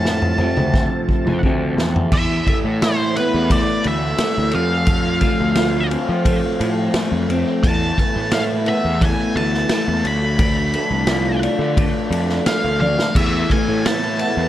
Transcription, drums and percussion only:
0.05 snare
0.22 floor tom
0.38 floor tom
0.57 mid tom
0.74 kick, snare
1.09 kick
1.27 mid tom
1.43 kick
1.78 snare
1.96 floor tom
2.12 kick, crash
2.47 kick, ride
2.82 snare, ride
3.16 ride
3.50 kick, ride
3.84 ride
4.18 snare, ride
4.52 ride
4.87 kick, ride
5.21 kick, ride
5.55 snare, ride
5.91 ride
6.25 kick, ride
6.61 ride
6.94 snare, ride
7.30 ride
7.64 kick, ride
7.98 kick, ride
8.32 snare, ride
8.66 ride
9.01 kick, ride
9.37 ride
9.54 snare
9.69 snare, ride
10.05 ride
10.39 kick, ride
10.74 ride
11.07 snare, ride
11.43 ride
11.77 kick, ride
12.12 ride
12.29 snare
12.46 snare, ride
12.82 high tom
12.99 snare
13.15 kick, crash
13.50 kick, ride
13.86 snare, ride
14.19 ride

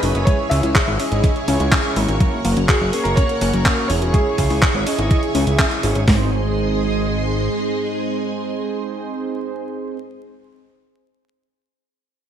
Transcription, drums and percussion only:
0.03 open hi-hat
0.15 closed hi-hat
0.27 kick, closed hi-hat
0.51 open hi-hat
0.63 closed hi-hat
0.75 kick, clap, closed hi-hat
1.00 open hi-hat
1.12 closed hi-hat
1.24 kick, closed hi-hat
1.36 closed hi-hat
1.48 open hi-hat
1.60 closed hi-hat
1.72 kick, clap, closed hi-hat
1.96 open hi-hat
2.09 closed hi-hat
2.20 kick, closed hi-hat
2.45 open hi-hat
2.57 closed hi-hat
2.69 kick, clap, closed hi-hat
2.93 open hi-hat
3.05 closed hi-hat
3.17 kick, closed hi-hat
3.29 closed hi-hat
3.41 open hi-hat
3.53 closed hi-hat
3.66 kick, clap, closed hi-hat
3.90 open hi-hat
4.02 closed hi-hat
4.14 kick, closed hi-hat
4.38 kick, open hi-hat
4.50 open hi-hat
4.62 kick, clap, closed hi-hat
4.87 open hi-hat
4.99 closed hi-hat
5.11 kick, closed hi-hat
5.23 closed hi-hat
5.35 open hi-hat
5.47 closed hi-hat
5.59 kick, clap, closed hi-hat
5.71 closed hi-hat
5.83 open hi-hat
5.95 closed hi-hat
6.08 kick, snare, open hi-hat

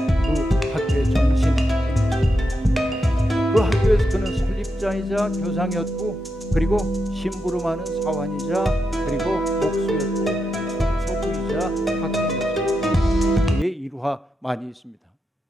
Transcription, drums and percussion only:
0.08 kick, cabasa
0.24 claves
0.36 cabasa
0.51 darbuka ka, cabasa
0.62 finger snap, cabasa
0.77 darbuka tek
0.89 kick, cabasa, claves
1.04 darbuka dum, cabasa
1.16 cabasa
1.31 darbuka tek
1.43 darbuka dum, cabasa
1.58 finger snap, cabasa, claves
1.70 cabasa
1.96 darbuka dum, cabasa
2.12 darbuka ka, darbuka tek, cabasa
2.23 kick, cabasa, claves
2.50 cabasa
2.65 darbuka ka, cabasa
2.76 finger snap, cabasa
2.92 darbuka tek, claves
3.03 kick, cabasa
3.19 darbuka dum, cabasa
3.30 darbuka tek, cabasa
3.57 kick, cabasa, claves
3.72 finger snap, darbuka tek, darbuka dum, cabasa
3.84 cabasa
3.99 kick
4.11 cabasa
4.26 cabasa, claves
4.38 cabasa
4.64 cabasa
4.80 cabasa
4.91 cabasa
5.18 cabasa
5.33 cabasa
5.45 cabasa
5.71 cabasa
5.87 cabasa
5.98 cabasa
6.25 cabasa
6.41 cabasa
6.52 cabasa
6.79 cabasa
6.94 cabasa
7.06 cabasa
7.32 cabasa
7.48 cabasa
7.59 cabasa
7.86 cabasa
8.02 cabasa
8.13 cabasa
8.39 cabasa
8.55 cabasa
8.66 cabasa
8.93 cabasa
9.08 cabasa
9.20 cabasa
9.46 cabasa
9.62 cabasa
9.73 cabasa
10.00 cabasa
10.16 cabasa
10.27 cabasa
10.54 cabasa
10.69 cabasa
10.80 cabasa
11.07 cabasa
11.23 cabasa
11.34 cabasa
11.61 cabasa
11.76 cabasa
11.88 cabasa
12.14 cabasa
12.30 cabasa
12.41 cabasa
12.68 cabasa
12.84 cabasa
12.94 kick, crash, cabasa
13.11 cabasa
13.21 open hi-hat, cabasa
13.36 darbuka ka, darbuka tek, cabasa
13.48 finger snap, kick, cabasa, claves

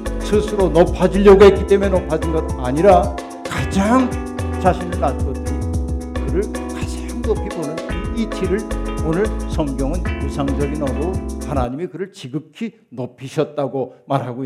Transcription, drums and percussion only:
0.06 cross-stick, shaker
0.21 shaker
0.33 kick, shaker
0.48 cross-stick, shaker
0.60 cross-stick, shaker
0.75 shaker
0.87 kick, shaker
1.02 shaker
1.14 shaker
1.29 shaker
1.41 kick, shaker
1.56 kick, shaker
1.69 shaker
1.83 cross-stick, shaker
1.95 kick, shaker
2.10 shaker
2.22 cross-stick, shaker
2.37 shaker
2.49 kick, shaker
2.65 shaker
2.77 shaker
2.91 shaker
3.03 kick, shaker
3.18 cross-stick, snare, shaker
3.30 shaker
3.45 cross-stick, snare, shaker
3.58 kick, shaker
3.72 kick, shaker
3.85 shaker
3.99 cross-stick, shaker
4.12 kick, shaker
4.26 shaker
4.39 cross-stick, shaker
4.53 shaker
4.66 kick, shaker
4.81 cross-stick, shaker
4.92 cross-stick, shaker
5.08 shaker
5.20 kick, shaker
5.35 shaker
5.47 shaker
5.62 shaker
5.74 kick, shaker
5.88 kick, shaker
6.01 shaker
6.16 cross-stick, shaker
6.28 kick, shaker
6.43 shaker
6.55 cross-stick, shaker
6.69 shaker
6.81 kick, shaker
6.97 shaker
7.09 shaker
7.24 cross-stick, shaker
7.36 kick, shaker
7.51 cross-stick, snare, shaker
7.63 shaker
7.78 cross-stick, snare, shaker
7.90 kick, shaker
8.04 kick, shaker
8.17 shaker
8.32 cross-stick, shaker
8.44 kick, shaker
8.59 shaker
8.71 cross-stick, shaker
8.86 shaker
8.98 kick, shaker
9.13 cross-stick, shaker
9.25 cross-stick, shaker
9.40 shaker
9.52 kick, shaker
9.67 shaker
9.79 shaker
9.94 shaker
10.06 kick, shaker
10.21 kick, shaker
10.33 shaker
10.48 cross-stick, shaker
10.60 kick, shaker
10.75 shaker
10.87 cross-stick, shaker
11.02 shaker
11.14 kick, shaker
11.29 shaker
11.41 shaker
11.56 shaker

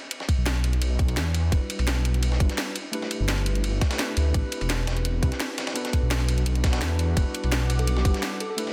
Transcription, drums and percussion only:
0.11 closed hi-hat, ride
0.20 snare
0.29 kick, closed hi-hat, ride
0.46 snare, closed hi-hat, ride
0.56 ride
0.64 closed hi-hat, ride
0.73 closed hi-hat
0.82 closed hi-hat, ride
0.99 kick, closed hi-hat, ride
1.08 closed hi-hat, ride
1.17 snare, closed hi-hat, ride
1.34 closed hi-hat, ride
1.52 kick, closed hi-hat, ride
1.70 closed hi-hat, ride
1.79 ride
1.87 snare, closed hi-hat, ride
2.05 closed hi-hat, ride
2.14 closed hi-hat
2.23 closed hi-hat, ride
2.32 snare
2.40 kick, closed hi-hat, ride
2.49 snare, closed hi-hat
2.58 snare, closed hi-hat, open hi-hat
2.75 closed hi-hat, ride
2.93 closed hi-hat, ride
3.02 snare
3.11 closed hi-hat, ride
3.28 snare, closed hi-hat, ride
3.38 ride
3.46 closed hi-hat, ride
3.55 closed hi-hat
3.64 closed hi-hat, ride
3.81 kick, snare, closed hi-hat, ride
3.91 snare, closed hi-hat, ride
3.99 snare, closed hi-hat, ride
4.17 closed hi-hat, ride
4.34 kick, closed hi-hat, ride
4.52 closed hi-hat, ride
4.61 ride
4.70 snare, closed hi-hat, ride
4.87 snare, closed hi-hat, ride
4.97 closed hi-hat
5.05 closed hi-hat, ride
5.23 kick, closed hi-hat, ride
5.32 snare, closed hi-hat
5.40 snare, closed hi-hat, open hi-hat
5.58 snare, closed hi-hat, ride
5.67 snare, ride
5.76 closed hi-hat, ride
5.85 snare, closed hi-hat
5.93 kick, closed hi-hat, ride
6.11 snare, closed hi-hat, ride
6.20 ride
6.28 closed hi-hat, ride
6.38 closed hi-hat
6.46 closed hi-hat, ride
6.55 closed hi-hat
6.64 kick, snare, closed hi-hat, ride
6.73 snare, closed hi-hat, ride
6.81 snare, closed hi-hat, ride
6.99 closed hi-hat, ride
7.17 kick, closed hi-hat, ride
7.34 closed hi-hat, ride
7.44 ride
7.52 snare, closed hi-hat, ride
7.70 closed hi-hat, ride
7.79 closed hi-hat
7.87 closed hi-hat, ride
7.97 snare
8.05 kick, closed hi-hat, ride
8.14 snare, closed hi-hat
8.23 snare, closed hi-hat, open hi-hat
8.40 closed hi-hat, ride
8.58 closed hi-hat, ride
8.67 snare

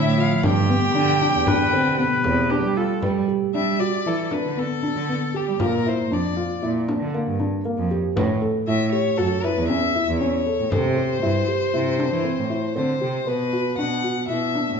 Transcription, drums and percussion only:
0.43 frame drum
0.95 frame drum
1.21 frame drum
1.47 frame drum
1.99 frame drum
2.24 frame drum
3.02 frame drum
4.31 frame drum
4.58 frame drum
5.09 frame drum
5.34 frame drum
5.60 frame drum
6.89 frame drum
7.14 frame drum
7.65 frame drum
7.91 frame drum
8.17 frame drum
9.44 frame drum
9.69 frame drum
10.21 frame drum
10.46 frame drum
10.72 frame drum
10.97 frame drum
11.23 frame drum
12.00 frame drum
12.77 frame drum

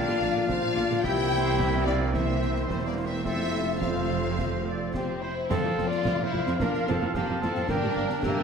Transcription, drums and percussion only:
0.08 snare
0.22 snare
0.49 concert bass drum, snare
0.77 snare
0.90 snare
1.04 concert bass drum, snare
1.32 snare
1.46 snare
1.59 concert bass drum, snare
1.87 snare
2.14 concert bass drum, snare
2.42 snare
2.56 snare
2.69 concert bass drum, snare
3.25 concert bass drum, snare
3.81 concert bass drum, snare
4.39 concert bass drum, snare
4.94 concert bass drum, snare
5.51 concert bass drum, snare, crash
5.78 snare
5.92 snare
6.05 concert bass drum, snare
6.46 snare
6.60 concert bass drum, snare
6.74 snare
6.87 snare
7.14 concert bass drum, snare
7.42 snare
7.55 snare
7.68 concert bass drum, snare
8.09 snare
8.23 concert bass drum, snare

